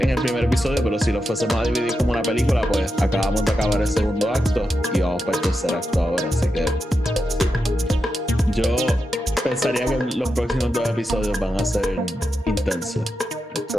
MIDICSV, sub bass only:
0, 0, Header, 1, 2, 480
1, 0, Start_track
1, 0, Tempo, 491803
1, 31, Time_signature, 4, 2, 24, 8
1, 13416, End_track
2, 0, Start_track
2, 0, Title_t, "Sub bass"
2, 0, Program_c, 0, 38
2, 30, Note_on_c, 0, 27, 100
2, 140, Note_off_c, 0, 27, 0
2, 406, Note_on_c, 0, 37, 83
2, 593, Note_off_c, 0, 37, 0
2, 646, Note_on_c, 0, 27, 79
2, 730, Note_off_c, 0, 27, 0
2, 750, Note_on_c, 0, 37, 97
2, 860, Note_off_c, 0, 37, 0
2, 1606, Note_on_c, 0, 34, 96
2, 1690, Note_off_c, 0, 34, 0
2, 1950, Note_on_c, 0, 27, 96
2, 2060, Note_off_c, 0, 27, 0
2, 2327, Note_on_c, 0, 37, 82
2, 2513, Note_off_c, 0, 37, 0
2, 2566, Note_on_c, 0, 27, 80
2, 2650, Note_off_c, 0, 27, 0
2, 2670, Note_on_c, 0, 37, 99
2, 2780, Note_off_c, 0, 37, 0
2, 3150, Note_on_c, 0, 27, 90
2, 3631, Note_on_c, 0, 34, 98
2, 3645, Note_off_c, 0, 27, 0
2, 3830, Note_off_c, 0, 34, 0
2, 3871, Note_on_c, 0, 27, 97
2, 3980, Note_off_c, 0, 27, 0
2, 4246, Note_on_c, 0, 37, 83
2, 4433, Note_off_c, 0, 37, 0
2, 4486, Note_on_c, 0, 27, 79
2, 4570, Note_off_c, 0, 27, 0
2, 4590, Note_on_c, 0, 37, 97
2, 4700, Note_off_c, 0, 37, 0
2, 5790, Note_on_c, 0, 27, 100
2, 5900, Note_off_c, 0, 27, 0
2, 6166, Note_on_c, 0, 37, 86
2, 6353, Note_off_c, 0, 37, 0
2, 6406, Note_on_c, 0, 27, 78
2, 6490, Note_off_c, 0, 27, 0
2, 6510, Note_on_c, 0, 37, 98
2, 6620, Note_off_c, 0, 37, 0
2, 6990, Note_on_c, 0, 27, 89
2, 7471, Note_on_c, 0, 34, 100
2, 7486, Note_off_c, 0, 27, 0
2, 7670, Note_off_c, 0, 34, 0
2, 7710, Note_on_c, 0, 27, 99
2, 7820, Note_off_c, 0, 27, 0
2, 8087, Note_on_c, 0, 37, 86
2, 8274, Note_off_c, 0, 37, 0
2, 8327, Note_on_c, 0, 27, 81
2, 8410, Note_off_c, 0, 27, 0
2, 8431, Note_on_c, 0, 37, 97
2, 8540, Note_off_c, 0, 37, 0
2, 9046, Note_on_c, 0, 32, 86
2, 9130, Note_off_c, 0, 32, 0
2, 9631, Note_on_c, 0, 27, 93
2, 9740, Note_off_c, 0, 27, 0
2, 10007, Note_on_c, 0, 37, 77
2, 10193, Note_off_c, 0, 37, 0
2, 10247, Note_on_c, 0, 27, 74
2, 10330, Note_off_c, 0, 27, 0
2, 10350, Note_on_c, 0, 37, 94
2, 10460, Note_off_c, 0, 37, 0
2, 10830, Note_on_c, 0, 27, 82
2, 11311, Note_on_c, 0, 34, 92
2, 11325, Note_off_c, 0, 27, 0
2, 11510, Note_off_c, 0, 34, 0
2, 11551, Note_on_c, 0, 27, 92
2, 11660, Note_off_c, 0, 27, 0
2, 11927, Note_on_c, 0, 37, 82
2, 12113, Note_off_c, 0, 37, 0
2, 12166, Note_on_c, 0, 27, 74
2, 12250, Note_off_c, 0, 27, 0
2, 12271, Note_on_c, 0, 37, 92
2, 12380, Note_off_c, 0, 37, 0
2, 13416, End_track
0, 0, End_of_file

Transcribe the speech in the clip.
en el primer episodio, pero si lo fuésemos a dividir como una película, pues acabamos de acabar el segundo acto y vamos para el tercer acto ahora. Así que Sí. yo pensaría que los próximos dos episodios van a ser intensos. Este,